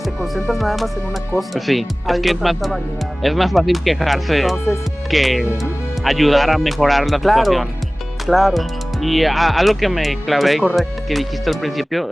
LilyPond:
<<
  \new Staff \with { instrumentName = "Alto saxophone" } { \time 4/4 \key fis \minor \tempo 4 = 81 d''2~ d''8 r4. | r4. gis'16 a'8. cis''8 a'8. b'16~ | b'4.~ b'16 r2 r16 | r4. gis'16 a'8. cis''8 cis''8 d''8 | }
  \new Staff \with { instrumentName = "Clean electric guitar" } { \time 4/4 \key fis \minor r1 | r1 | r2 r8. <fis' b'>16 <d' gis'>16 <b e'>8. | r1 | }
  \new Staff \with { instrumentName = "Grand piano" } { \time 4/4 \key fis \minor <cis d a eis' fis'>4. r2 <d a cis' fis'>8 | <e b cis' gis'>4. r2 <e b cis' gis'>8 | <e b d' gis'>4. r2 <e b d' b'>8 | <e a cis' fis'>4. r2 <e a cis' fis'>8 | }
  \new Staff \with { instrumentName = "String section" } { \time 4/4 \key fis \minor << { <a fis'>1 | <b e' gis''>1~ | <b e' gis''>1 | <a e' fis'>1 | } \\ { fis1 | cis1 | d1 | cis1 | } >> }
  \new Staff \with { instrumentName = "808-style bass" } { \clef bass \time 4/4 \key fis \minor d,,8. d,,4 r8. d,,4. | cis,8. cis,4.~ cis,16 cis,4. | e,,8. e,,8. e,,4 e,,4 e,,8 | fis,,8 e,,16 fis,,4 r8. fis,,4 r8 | }
  \new DrumStaff \with { instrumentName = "Drums" } \drummode { \time 4/4 <hh bd>8. <bd ss>16 <hc hh>8 hh8 hh8 <hh bd>16 ss16 hc8 hh8 | <hh bd>8. <bd ss>16 <hc hh>8 hh8 hh8 <hh bd>16 ss16 hc8 hh8 | <hh bd>8. bd16 <hc hh>8 <hh bd>8 hh8 <hh bd>8 \tuplet 3/2 { hc16 r16 r16 <hh bd>16 hh16 hh16 } | <hh bd>8. <bd ss>16 <hc hh>8 hh8 hh8 <hh bd>16 ss16 hc8 hh8 | }
>>